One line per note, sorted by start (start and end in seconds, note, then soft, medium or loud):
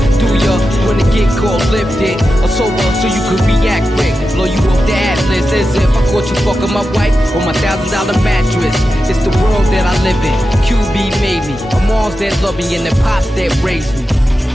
0.00 0.25 A1 medium
0.00 2.22 A1 loud
0.00 0.25 A2 medium
0.00 1.03 A2 loud
0.00 2.24 A2 medium
0.00 2.29 F#3 medium
0.00 2.23 G#3 medium
0.00 1.04 C#4 loud
0.00 2.22 E4 medium
0.00 2.29 F#4 medium
0.00 0.66 B4 medium
0.00 0.28 C#5 medium
0.00 1.04 C#5 loud
0.00 1.06 C#5 medium
0.00 2.29 F#5 medium
0.06 1.86 B3 medium
0.06 0.27 B4 medium
0.26 2.06 E3 medium
0.26 0.63 B3 medium
0.26 0.63 E4 medium
0.26 0.63 G#4 medium
0.26 0.68 B4 medium
0.26 0.46 E5 medium
0.47 1.66 G#4 medium
0.47 0.66 F#5 medium
0.67 1.03 B3 medium
0.67 1.03 E4 medium
0.67 1.03 G#4 medium
0.67 1.46 B4 medium
0.67 0.87 E5 medium
0.67 2.26 E5 loud
0.87 1.07 B4 medium
1.06 1.45 A1 medium
1.06 1.45 A2 medium
1.06 1.67 B3 medium
1.06 1.27 G#4 medium
1.06 1.66 B4 medium
1.06 1.65 B4 medium
1.06 1.46 E5 medium
1.06 2.29 G#5 medium
1.27 1.47 B4 medium
1.47 1.83 B3 medium
1.47 1.83 E4 medium
1.47 1.83 G#4 medium
1.47 2.29 B4 medium
1.47 1.67 E5 medium
1.67 1.87 C#4 medium
1.67 2.29 G#4 medium
1.67 1.86 C#5 medium
1.67 1.87 C#5 medium
1.67 1.87 F#5 medium
1.87 2.29 B3 medium
1.87 2.23 B3 medium
1.87 2.06 D#4 medium
1.87 2.23 E4 medium
1.87 2.23 G#4 medium
1.87 2.06 D#5 medium
1.87 2.07 D#5 medium
1.87 2.06 E5 medium
2.07 2.29 E3 medium
2.07 2.26 E4 medium
2.07 2.26 B4 medium
2.07 2.26 E5 medium
2.25 6.91 A1 medium
2.25 2.63 A1 medium
2.25 4.58 A2 medium
2.25 2.64 A2 medium
2.25 4.56 A3 medium
2.25 5.74 C#4 medium
2.25 3.43 F#4 loud
2.25 2.44 A4 medium
2.25 2.44 C#5 medium
2.25 2.66 C#5 medium
2.25 3.42 F#5 loud
2.25 3.18 F#5 loud
2.25 3.43 F#5 loud
2.45 4.18 C#4 medium
2.45 2.65 C#5 medium
2.64 2.99 C#4 soft
2.64 3.00 E4 soft
2.64 3.00 A4 medium
2.64 3.03 B4 medium
2.64 2.84 E5 medium
2.83 3.99 A4 medium
2.83 3.03 C#5 medium
3.02 3.39 C#4 medium
3.02 3.39 E4 medium
3.02 4.31 A4 medium
3.02 3.23 A4 medium
3.02 3.39 A4 medium
3.02 3.80 C#5 medium
3.24 3.43 C#5 medium
3.41 3.80 A1 medium
3.41 3.80 A2 medium
3.41 3.81 E4 medium
3.41 3.80 E5 medium
3.41 3.81 E5 medium
3.41 3.62 E5 medium
3.41 3.81 E5 medium
3.41 4.63 A5 medium
3.62 3.81 C#5 medium
3.80 4.16 C#4 medium
3.80 4.16 E4 medium
3.80 4.01 F#4 loud
3.80 4.01 A4 medium
3.80 4.17 A4 medium
3.80 4.00 F#5 medium
3.80 4.01 F#5 medium
4.00 4.21 E4 medium
4.00 4.63 A4 medium
4.00 4.20 C#5 medium
4.00 4.20 E5 medium
4.20 4.56 E3 medium
4.20 4.62 C#4 medium
4.20 4.56 C#4 medium
4.20 4.60 D#4 medium
4.20 4.56 A4 medium
4.20 4.59 D#5 loud
4.20 4.59 D#5 medium
4.20 4.60 D#5 medium
4.20 4.40 E5 medium
4.39 4.62 E3 medium
4.39 4.59 C#5 medium
4.59 4.98 A1 medium
4.59 6.93 A2 medium
4.59 4.98 A2 medium
4.59 5.74 A2 loud
4.59 6.78 G#3 medium
4.59 5.58 C#4 loud
4.59 4.78 G#4 medium
4.59 5.74 B4 medium
4.59 5.58 C#5 loud
4.59 5.56 C#5 loud
4.59 5.57 C#5 medium
4.59 4.97 D#5 medium
4.79 6.54 B3 medium
4.79 4.99 B4 medium
4.98 5.34 B3 medium
4.98 7.32 D#4 medium
4.98 5.34 D#4 soft
4.98 5.35 G#4 medium
4.98 5.18 D#5 medium
5.17 6.35 G#4 medium
5.17 5.38 B4 medium
5.37 5.74 B3 medium
5.37 5.74 D#4 medium
5.37 5.58 G#4 medium
5.37 5.74 G#4 medium
5.37 6.15 B4 medium
5.57 5.78 A3 medium
5.57 5.77 A4 medium
5.57 5.78 A4 medium
5.57 5.77 B4 medium
5.57 5.96 D#5 medium
5.76 6.15 A1 medium
5.76 6.15 A2 medium
5.76 6.95 B3 loud
5.76 6.78 B3 medium
5.76 6.94 B4 medium
5.76 6.95 B4 loud
5.76 6.17 C#5 medium
5.76 5.96 D#5 medium
5.76 6.98 G#5 medium
5.96 6.16 B4 medium
5.96 7.91 D#5 medium
6.16 6.51 B3 medium
6.16 6.52 D#4 medium
6.16 6.36 G#4 medium
6.16 6.52 G#4 medium
6.16 6.56 B4 medium
6.16 7.71 B4 medium
6.35 6.98 G#4 medium
6.35 6.55 B4 medium
6.55 6.91 B3 medium
6.55 6.91 D#4 medium
6.55 6.94 G#4 medium
6.55 6.91 G#4 medium
6.55 6.75 D#5 medium
6.75 6.98 G#3 medium
6.75 6.93 B4 medium
6.94 11.56 A1 medium
6.94 7.33 A1 medium
6.94 7.32 A2 medium
6.94 8.08 A2 medium
6.94 9.26 A2 medium
6.94 11.57 F#3 medium
6.94 9.25 B3 medium
6.94 8.10 D#4 loud
6.94 9.31 F#4 medium
6.94 7.12 B4 medium
6.94 8.10 D#5 medium
6.94 8.12 D#5 loud
6.94 7.83 D#5 loud
7.13 8.88 B3 medium
7.13 7.33 D#5 medium
7.33 7.69 B3 medium
7.33 9.31 D#4 medium
7.33 7.69 D#4 medium
7.33 7.70 F#4 medium
7.33 7.53 F#5 medium
7.53 8.69 F#4 medium
7.53 7.73 D#5 medium
7.72 8.08 B3 medium
7.72 8.08 D#4 medium
7.72 8.09 F#4 medium
7.72 7.92 B4 medium
7.72 8.49 B4 medium
7.92 8.12 D#5 medium
7.92 8.30 D#5 medium
8.11 8.50 A1 medium
8.11 8.50 A2 medium
8.11 8.90 F#4 loud
8.11 10.41 F#5 medium
8.11 8.31 F#5 medium
8.11 8.88 F#5 medium
8.11 8.88 F#5 loud
8.11 8.90 F#5 loud
8.31 9.31 D#5 medium
8.31 8.51 D#5 medium
8.50 8.86 B3 medium
8.50 8.86 D#4 medium
8.50 8.86 F#4 medium
8.50 8.70 B4 medium
8.69 9.84 F#4 medium
8.69 8.89 D#5 medium
8.89 9.46 B3 medium
8.89 9.25 B3 medium
8.89 9.09 D#4 medium
8.89 9.25 D#4 medium
8.89 9.25 F#4 medium
8.89 9.09 D#5 medium
8.89 9.08 F#5 medium
9.07 11.64 F#3 medium
9.07 9.28 E4 medium
9.07 9.27 D#5 medium
9.07 9.28 E5 medium
9.27 9.65 A1 medium
9.27 11.59 A2 medium
9.27 10.39 A2 medium
9.27 9.65 A2 medium
9.27 11.57 E4 medium
9.27 9.47 F#4 loud
9.27 9.45 B4 medium
9.27 11.33 B4 medium
9.27 9.45 E5 medium
9.27 9.47 F#5 medium
9.27 9.48 F#5 medium
9.46 11.19 B3 medium
9.46 9.66 A4 loud
9.46 9.66 E5 medium
9.46 9.66 A5 medium
9.46 9.67 A5 medium
9.65 10.00 B3 medium
9.65 10.00 E4 soft
9.65 12.00 E4 medium
9.65 10.01 F#4 soft
9.65 10.04 G#4 medium
9.65 9.85 F#5 medium
9.65 10.05 G#5 medium
9.85 11.00 F#4 medium
9.85 10.04 E5 medium
10.04 10.39 B3 medium
10.04 10.39 E4 medium
10.04 10.40 F#4 medium
10.04 10.43 A4 medium
10.04 10.80 B4 medium
10.04 10.24 B4 medium
10.04 10.43 A5 medium
10.04 10.44 A5 medium
10.23 10.61 E5 medium
10.23 10.43 E5 medium
10.42 10.81 A1 medium
10.42 10.81 A2 medium
10.42 11.61 G#4 loud
10.42 11.64 F#5 medium
10.42 10.63 F#5 medium
10.42 11.60 G#5 medium
10.42 11.61 G#5 medium
10.42 11.59 G#5 medium
10.62 10.82 E5 medium
10.81 11.17 B3 soft
10.81 11.17 E4 soft
10.81 11.17 F#4 medium
10.81 11.01 B4 medium
10.81 11.64 B4 medium
11.01 11.64 F#4 medium
11.01 11.21 E5 medium
11.20 11.64 B3 medium
11.20 11.56 B3 soft
11.20 11.57 E4 soft
11.20 11.57 F#4 medium
11.20 11.41 F#5 medium
11.40 11.64 E3 soft
11.40 11.61 E5 medium
11.60 12.00 A1 soft
11.60 14.02 A1 medium
11.60 14.02 A2 medium
11.60 12.00 A2 medium
11.60 12.79 E3 medium
11.60 12.79 E4 medium
11.60 12.01 F#4 medium
11.60 14.02 C#5 medium
11.60 11.80 C#5 medium
11.60 12.00 F#5 medium
11.60 12.01 F#5 medium
11.81 13.65 A3 soft
11.81 12.01 E5 soft
11.99 12.37 A3 soft
11.99 12.37 E4 soft
11.99 12.42 E4 medium
11.99 12.38 A4 soft
11.99 12.21 C#5 soft
11.99 12.41 E5 medium
11.99 12.42 E5 medium
12.22 13.23 A4 soft
12.22 12.42 E5 soft
12.40 12.78 A3 soft
12.40 12.83 C#4 medium
12.40 12.78 E4 soft
12.40 13.44 E4 soft
12.40 12.78 A4 soft
12.40 12.80 C#5 medium
12.40 12.62 C#5 soft
12.40 12.81 C#5 medium
12.40 12.83 C#5 medium
12.61 12.83 E5 soft
12.81 13.22 A1 soft
12.81 13.23 A2 soft
12.81 14.02 E3 soft
12.81 14.02 C#4 medium
12.81 14.02 E4 soft
12.81 14.02 C#5 medium
12.81 13.04 C#5 medium
12.81 14.02 C#5 medium
12.81 14.02 A5 soft
13.03 13.24 E5 soft
13.03 14.02 E5 soft
13.23 13.62 A3 soft
13.23 13.62 E4 soft
13.23 14.02 A4 soft
13.23 13.63 A4 soft
13.23 13.46 C#5 soft
13.46 13.67 E5 soft
13.64 14.02 A3 soft
13.64 14.02 E4 soft
13.64 14.02 A4 soft
13.64 13.88 C#5 soft
13.88 14.02 E3 soft
13.88 14.02 E5 soft